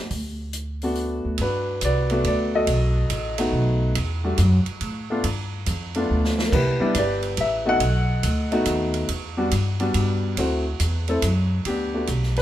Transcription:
0.10 D2, kick, open hi-hat
0.53 closed hi-hat
0.82 A3 B3 D4 F#4, open hi-hat
0.95 open hi-hat
1.25 D2
1.38 G2 B4, kick, ride
1.43 D4 F#4
1.81 C2 F#4 D5, kick, hi-hat pedal, ride
1.85 B4
2.10 A3 B3 D4 F#4, ride
2.24 D2 D5, kick, ride
2.55 F#4 A4 D#5
2.67 B1, kick, ride
3.10 A1, kick, hi-hat pedal, ride
3.38 A3 B3 D#4 F#4, ride
3.52 B1, kick
3.95 E2, kick, ride
4.24 G3 A3 D4 F#4
4.38 F#2, kick, hi-hat pedal, ride
4.66 muted upright bass stroke, ride
4.81 A2, kick, ride
5.10 A3 B3 D4 F4
5.24 G2, kick, ride
5.66 F2, kick, hi-hat pedal, ride
5.95 A3 B3 D4 F4, ride
6.10 D2
6.24 snare
6.39 snare
6.47 A#4
6.52 C2 E4 G4 B4, kick, crash
6.80 G3 B3 D4 E4, muted upright bass stroke
6.95 G1 G4 B4 D5, kick, hi-hat pedal, ride
7.22 ride
7.37 A1 E5, kick, ride
7.65 A3 B3 D#4 F#4 A4 D#5 F#5
7.80 B1, kick, ride
8.23 D2, kick, hi-hat pedal, ride
8.52 A3 B3 D#4 F#4, ride
8.66 D#2, kick, hi-hat pedal, ride
8.94 ride
9.09 E2, kick, ride
9.37 G3 B3 D4 F#4
9.51 G2, kick, hi-hat pedal, ride
9.80 G3 B3 D4 F#4, ride
9.94 G2, kick, ride
10.37 D2 A3 C4 E4 F#4, kick, ride
10.80 E2, kick, hi-hat pedal, ride
11.08 A3 C4 E4 A4, ride
11.22 F#2, kick, hi-hat pedal, ride
11.65 D2 B3 D4 G4, kick, ride
11.94 A3 B3 D4 F#4
12.07 B1, kick, hi-hat pedal, ride
12.23 snare
12.36 B4, snare, ride

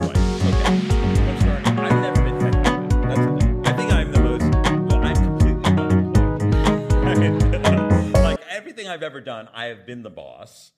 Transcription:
Already playing: C#3 F3 G#3 F4 G#4
0.03 snare
0.15 F#2 C#3 F#3 G#3 A#3 F#4 G#4 A#4, kick, closed hi-hat, downlifter
0.28 F#3
0.40 F#2 G#3, closed hi-hat
0.52 F#3 F#4 G#4 C#5, kick
0.65 F#3, clap, closed hi-hat
0.78 G#3
0.90 A#3 F#4 G#4 A#4, kick, closed hi-hat
1.03 F#2 C#4
1.15 G#2, kick, closed hi-hat
1.28 F#3
1.40 F#2 G#3, kick, closed hi-hat
1.65 A#2 F#3, clap, closed hi-hat
1.77 G#3 F#4 G#4 C#5
1.90 B2 D3 F#3 D4 F#4 B4, closed hi-hat
2.15 B2 D3, kick, closed hi-hat
2.28 D3
2.40 B2 F#3, closed hi-hat
2.52 D3 D4 F#4 C#5, kick
2.66 D3 B3, clap, closed hi-hat
2.78 F#3
2.90 B3 D4 F#4 B4, kick, closed hi-hat
3.03 B2 D4
3.15 B2, closed hi-hat
3.28 D3
3.40 A#2 F#3, kick, closed hi-hat
3.65 B2 D3, clap, closed hi-hat
3.78 F#3 D4 F#4 B4
3.90 C#2 F#3, kick, closed hi-hat
4.15 D#2 A#2 D#3 D#4 F#4 A#4, kick, closed hi-hat
4.27 D#3
4.40 D#2 F#3, closed hi-hat
4.52 D#3 D#4 F#4 C#5, kick
4.65 D#3, clap, closed hi-hat
4.77 F#3
4.90 A#3 D#4 F#4 A#4, kick, closed hi-hat
5.03 D#2 D#4
5.15 F#2, kick, closed hi-hat
5.28 D#3
5.40 D#2 F#3, kick, closed hi-hat
5.65 F#2 D#3, clap, closed hi-hat
5.77 F#3 D#4 F#4 A#4
5.90 F#2 F#3, closed hi-hat
6.15 G#2 B2 D#3 G#3 D#4 G#4 B4, kick, closed hi-hat
6.28 D#3
6.40 G#2 G#3, closed hi-hat
6.52 D#3 D#4 G#4 A#4, kick
6.65 D#3 G#3, clap, closed hi-hat
6.78 G#3
6.90 B3 D#4 G#4 B4, kick, closed hi-hat
7.02 B2 D#4
7.15 G#2, closed hi-hat
7.28 D#3
7.40 G#2 G#3, kick, closed hi-hat
7.64 F#2 D#3 D#5, clap, closed hi-hat
7.77 G#3 D#4 G#4 B4
7.90 F2 G#3, open hi-hat
8.14 F#2 C#3 F#3 G#3 A#3 C#4 F#4 G#4 A#4 C#5, kick, closed hi-hat, crash, tambourine

